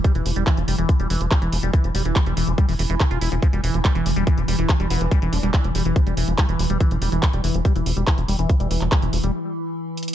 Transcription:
<<
  \new Staff \with { instrumentName = "Synth arpeggio sound" } { \time 4/4 \key e \phrygian \tempo 4 = 142 r1 | r1 | r2. r8 b8 | r8 d'16 d'16 r2. |
r1 | r1 | }
  \new Staff \with { instrumentName = "Acid bass" } { \clef bass \time 4/4 \key e \phrygian g16 e16 f16 g16 e16 f16 g16 e16 f16 g16 e16 f16 g16 e16 f16 g16 | e16 f16 g16 e16 f16 g16 e16 f16 g16 e16 e16 e16 d16 f'16 e'16 f16 | f16 g16 e16 f16 g16 e16 f16 g16 e16 f16 g16 e16 f16 g16 e16 f16 | g16 e16 f16 g16 e16 f16 g16 e16 f16 g16 e16 f16 g16 e16 f16 g16 |
e16 f16 g16 e16 f16 g16 e16 f16 g16 e16 f16 g16 e16 f16 g16 e16 | f16 g16 e16 f16 g16 e16 f16 g16 r2 | }
  \new Staff \with { instrumentName = "Ambient pad" } { \clef bass \time 4/4 \key e \phrygian e1~ | e1~ | e1~ | e1~ |
e1~ | e1 | }
  \new Staff \with { instrumentName = "Analog synth bass" } { \clef bass \time 4/4 \key e \phrygian r16 e,,16 e,,16 e,,16 r16 e,,16 f,,16 e,,16 r16 e,,16 e,,16 e,,16 r16 e,,16 e,,16 e,,16 | r16 e,,16 e,,16 e,,16 r16 e,,16 e,,16 e,,16 r16 e,,16 e,,16 e,,16 r16 e,,16 e,,16 e,,16 | r16 e,,16 e,,16 e,,16 r16 e,,16 f,,16 e,,16 r16 e,,16 e,,16 e,,16 r16 e,,16 e,,16 e,,16 | r16 e,,16 e,,16 e,,16 r16 e,,16 e,,16 e,,16 r16 e,,16 e,,16 e,,16 r16 e,,16 e,,16 e,,16 |
r16 e,,16 e,,16 e,,16 r16 e,,16 f,,16 e,,16 r16 e,,16 e,,16 e,,16 r16 e,,16 e,,16 e,,16 | r16 e,,16 e,,16 e,,16 r16 e,,16 e,,16 e,,16 r2 | }
  \new DrumStaff \with { instrumentName = "Drums" } \drummode { \time 4/4 <hh bd>16 hh16 hho16 hh16 <hc hh bd>16 hh16 hho16 hh16 <hh bd>16 hh16 hho16 hh16 <hc hh bd>16 hh16 hho16 hh16 | <hh bd>16 hh16 hho16 hh16 <hc hh bd>16 hh16 hho16 hh16 <hh bd>16 hho16 hho16 hh16 <hc hh bd>16 hh16 hho16 hh16 | <hh bd>16 hh16 hho16 hh16 <hc hh bd>16 hh16 hho16 hh16 <hh bd>16 hh16 hho16 hh16 <hc hh bd>16 hh16 hho16 hh16 | <hh bd>16 hh16 hho16 hh16 <hc hh bd>16 hh16 hho16 hh16 <hh bd>16 hh16 hho16 hh16 <hc hh bd>16 hh16 hho16 hh16 |
<hh bd>16 hh16 hho16 hh16 <hc hh bd>16 hh16 hho16 hh16 <hh bd>16 hh16 hho16 hh16 <hc hh bd>16 hh16 hho16 hh16 | <hh bd>16 hh16 hho16 <hc hh>16 <hc hh bd>16 hh16 hho16 hh16 r4 r8 hh32 hh32 hh16 | }
>>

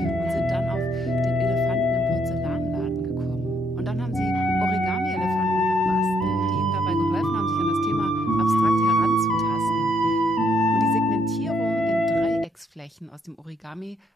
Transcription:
<<
  \new Staff \with { instrumentName = "Flute" } { \time 12/8 \key e \dorian \tempo 4. = 58 e''4 d''8 e''2~ e''8 r2 | fis''4. a''4. b''4. d'''4. | cis'''4. b''4. a''4 r8 e''4. | }
  \new Staff \with { instrumentName = "Grand piano" } { \clef bass \time 12/8 \key e \dorian e,8 b,8 g'8 b,8 g'8 b,8 e,8 d'8 g'8 b,8 g'8 b,8 | fis,8 fis8 fis'8 fis8 fis'8 fis8 g,8 d8 e'8 d8 e'8 d8 | a,8 e8 e'8 e8 e'8 e8 a,8 cis'8 e'8 e8 e'8 e8 | }
>>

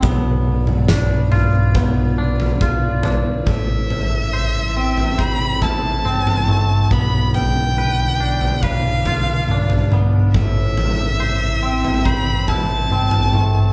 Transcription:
<<
  \new Staff \with { instrumentName = "Violin" } { \time 4/4 \key a \minor \tempo 4 = 70 r1 | e''2 b''8 a''4. | b''8 g''4. f''4. r8 | e''2 b''8 a''4. | }
  \new Staff \with { instrumentName = "Clean electric guitar" } { \time 4/4 \key a \minor b4 d'8 f'8 b8 d'8 f'8 d'8 | a,4 c''8 c'8 c''8 e'8 c'8 a8 | b4 b'8 d'8 b'8 f'8 d'8 b8 | a,4 c''8 c'8 c''8 e'8 c'8 a8 | }
  \new Staff \with { instrumentName = "Ambient pad" } { \time 4/4 \key a \minor <f' b' d'' b''>1 | <c e a e' a'>1 | <b, d f d' f'>1 | <a, c e c' e'>1 | }
  \new Staff \with { instrumentName = "Fingered electric bass" } { \clef bass \time 4/4 \key a \minor b,,1 | a,,1 | b,,1 | a,,1 | }
  \new DrumStaff \with { instrumentName = "Drums" } \drummode { \time 4/4 <bd tomfh>8. toml16 <bd sn tomfh toml>8 <tomfh toml>8 <bd tomfh>8. tomfh16 bd8 tomfh8 | <bd tomfh>8 tomfh8 r8. tomfh16 bd8 <bd tomfh>8 toml16 tomfh16 toml8 | <bd tomfh>8 tomfh8 r8. tomfh16 bd8 <bd tomfh>8 toml16 tomfh16 toml8 | <bd tomfh>8 tomfh8 r8. tomfh16 bd8 <bd tomfh>8 toml16 tomfh16 toml8 | }
>>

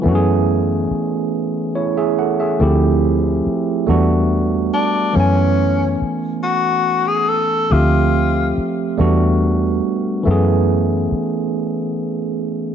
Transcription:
<<
  \new Staff \with { instrumentName = "Tenor saxophone" } { \time 6/8 \key e \dorian \tempo 4. = 47 r2. | r2 r8 d'8 | cis'4 r8 fis'8. gis'16 a'8 | f'4 r2 |
r2. | }
  \new Staff \with { instrumentName = "Tine electric piano" } { \time 6/8 \key e \dorian r2 <e' cis''>16 <gis' e''>16 <a' fis''>16 <gis' e''>16~ | <gis' e''>16 r2 r8. | r2. | r2. |
r2. | }
  \new Staff \with { instrumentName = "Tine electric piano" } { \time 6/8 \key e \dorian <e a b cis' fis' gis'>2. | <f a c' e' g'>4. <fis g a b d' fis'>4. | <e a b cis' gis''>2. | <f a c' g' e''>4. <g a b d' fis'>4. |
<e a b cis' gis'>2. | }
  \new Staff \with { instrumentName = "Fingered electric bass" } { \clef bass \time 6/8 \key e \dorian fis,4 r2 | d,4 r8 e,4 r8 | fis,4 r2 | d,4 r8 e,4 r8 |
fis,4 r2 | }
>>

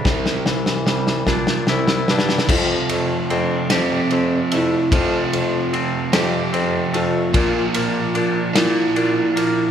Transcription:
<<
  \new Staff \with { instrumentName = "Electric slide guitar" } { \time 6/8 \key f \major \tempo 4. = 49 r2 r8 g'8 | f'4 d'8 c'4 e'8 | f'4 r8 g'4 f'8~ | f'4. e'4. | }
  \new Staff \with { instrumentName = "Clean electric guitar" } { \time 6/8 \key f \major c8 e8 g8 d'8 e'8 d'8 | f8 a8 c'8 g'8 c'8 a8 | f8 a8 c'8 g'8 c'8 a8 | bes,8 bes8 d'4 d'8 bes8 | }
  \new Staff \with { instrumentName = "Overdriven electric guitar" } { \clef bass \time 6/8 \key f \major <c g c'>8 <c g>8 <c g>8 <c g>8 <c g>8 <c g>8 | <f, c f a c'>4. <f, c f a c'>4. | <f, c f a c'>4. <f, c f a c'>4. | <bes, f bes d'>4. <bes, f bes d'>4. | }
  \new Staff \with { instrumentName = "Bassoon" } { \clef bass \time 6/8 \key f \major c,8 c,8 c,8 bes,8 c,8 g,8 | f,8 f,8 f,8 f,8 f,8 f,8 | f,8 f,8 r8 f,8 f,8 f,8 | bes,8 bes,8 bes,8 bes,8 bes,8 bes,8 | }
  \new DrumStaff \with { instrumentName = "Drums" } \drummode { \time 6/8 <bd sn>16 sn16 sn16 sn16 sn16 sn16 <bd sn>16 sn16 sn16 sn16 sn32 sn32 sn32 sn32 | <cymc bd>8 cymr8 cymr8 <cymr sn>8 cymr8 cymr8 | <bd cymr>8 cymr8 cymr8 <cymr sn>8 cymr8 cymr8 | <bd cymr>8 cymr8 cymr8 <cymr sn>8 cymr8 cymr8 | }
>>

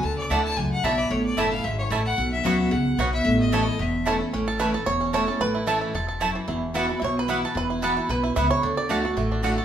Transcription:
<<
  \new Staff \with { instrumentName = "Fiddle" } { \time 4/4 \key a \major \tempo 4 = 223 a''8 d''8 fis''8 a''8 gis''8 fis''8 e''8 d''8 | cis''8 d''8 e''8 f''8 e''8 cis''8 r8 fis''8~ | fis''8 e''4. fis''4 r8 e''8~ | e''8 dis''4. e''4 r4 |
r1 | r1 | r1 | r1 |
r1 | }
  \new Staff \with { instrumentName = "Mandolin" } { \time 4/4 \key a \major r4 <a e' d'' a''>8 r4. <a e' d'' a''>8 r8 | r4 <a e' cis'' a''>8 r4. <a e' cis'' a''>8 r8 | r4 <b fis' cis'' fis''>8 r4. <b fis' cis'' fis''>8 r8 | r4 <a e' cis'' a''>8 r4. <a e' cis'' a''>8 r8 |
r4 <a e' cis'' a''>8 r4. <a e' cis'' a''>8 r8 | r4 <a e' cis'' a''>8 r4. <a e' cis'' a''>8 r8 | r4 <b e' b' fis''>8 r4. <b e' b' fis''>8 r8 | r4 <b e' b' fis''>8 r4. <b e' b' fis''>8 r8 |
r4 <a fis' d'' fis''>8 r4. <a fis' d'' fis''>8 r8 | }
  \new Staff \with { instrumentName = "Five-string banjo" } { \time 4/4 \key a \major << { r4 <a d' e'>8 r4. <a d' e'>8 r8 | r4 <a cis' e'>8 r4. <a cis' e'>8 r8 | r4 <b cis' fis'>8 r4. <b cis' fis'>8 r8 | r4 <a cis' e'>8 r4. <a cis' e'>8 r8 |
r8 a'8 b'8 a'8 cis''4 cis''4 | b'4 a'4 a'4. r8 | r4. r16. e''32 cis''8 b'4 a'8 | b'4 a'4 b'4 e''8 cis''8~ |
cis''8 d''8 a'4. r4. | } \\ { r1 | r1 | r1 | r1 |
cis'4. r4 cis'4 a'8~ | a'8 e'4 e'4 a'8 e'8 e8 | e'4 a'8 e'4. e'4~ | e'8 e'4 e'4 e'4. |
d'4. fis'8 a8 d'8 a8 a'8 | } >> }
  \new Staff \with { instrumentName = "Steel-string acoustic guitar" } { \time 4/4 \key a \major << { r4 <d a d' e'>4 r2 | r4 <e a cis' e'>8 <cis' e'>8 r2 | r4 <fis b cis' fis'>4 r2 | r4 <e a cis' e'>8 <cis' e'>8 r4 <e a cis' e'>8 <cis' e'>8 |
r4 <e a cis' e'>8 <cis' e'>8 r4 <e a cis' e'>8 <cis' e'>8 | r4 <e a cis' e'>4 r2 | r4 <e b e' fis'>8 <e' fis'>8 r4 <e b e' fis'>8 <e' fis'>8 | r4 <e b e' fis'>8 <e' fis'>8 r2 |
r4 <d a d' fis'>8 <d' fis'>8 r4 <d a d' fis'>8 <d' fis'>8 | } \\ { d2 fis,4 b,4 | a,2 gis,4 a,4 | b,2 cis4 b,4 | a,2 e,2 |
a,2 e,2 | a,2 gis,4 fis,4 | e,2 b,2 | e,2 b,4 cis4 |
d2 a,2 | } >> }
  \new Staff \with { instrumentName = "Upright bass" } { \clef bass \time 4/4 \key a \major d,4 d,4 cis,4 b,,4 | a,,4 fis,,4 gis,,4 a,,4 | b,,4 d,4 cis,4 b,,4 | a,,2 e,,2 |
a,,2 e,,2 | a,,2 e,,2 | e,,2 b,,2 | e,,2 b,,4 cis,4 |
d,2 a,,2 | }
>>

